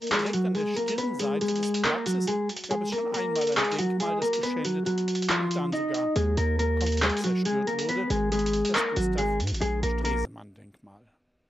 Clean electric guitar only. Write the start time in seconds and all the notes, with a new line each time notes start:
0.12 G#3 G#4
0.33 F#3 F#4
0.55 G#3 G#4
0.76 A#3 A#4
0.98 B3 B4
1.20 G#3 G#4
1.41 G#3 G#4
1.84 A#3 A#4
2.06 F#3 F#4
2.28 G#3 G#4
2.71 G#3 G#4
2.92 A#3 A#4
3.14 A#3 A#4
3.57 G#3 G#4
3.79 F#3 F#4
4.00 G#3 G#4
4.22 A#3 A#4
4.43 B3 B4
4.65 F#3 F#4
4.86 F#3 F#4
5.30 F3 F4
5.73 D#4 D#5
6.16 G#3 G#4
6.38 A#3 A#4
6.59 A#3 A#4
7.02 G#3 G#4
7.24 F#3 F#4
7.46 G#3 G#4
7.67 A#3 A#4
7.89 B3 B4
8.10 G#3 G#4
8.32 G#3 G#4
8.75 A#3 A#4
8.97 F#3 F#4
9.18 G#3 G#4
9.61 G#3 G#4
9.83 A#3 A#4
10.05 A#3 A#4